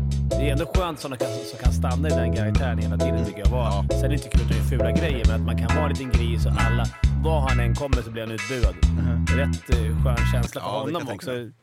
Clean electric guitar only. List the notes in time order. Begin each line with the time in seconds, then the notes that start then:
5.69 E4 G#4 B4 E5
6.58 E4 G#4 B4 E5
7.47 E4 G#4 C#5 E5
8.38 E4 G#4 C#5 E5
9.27 E4 G#4 B4 E5
10.17 E4 G#4 B4 E5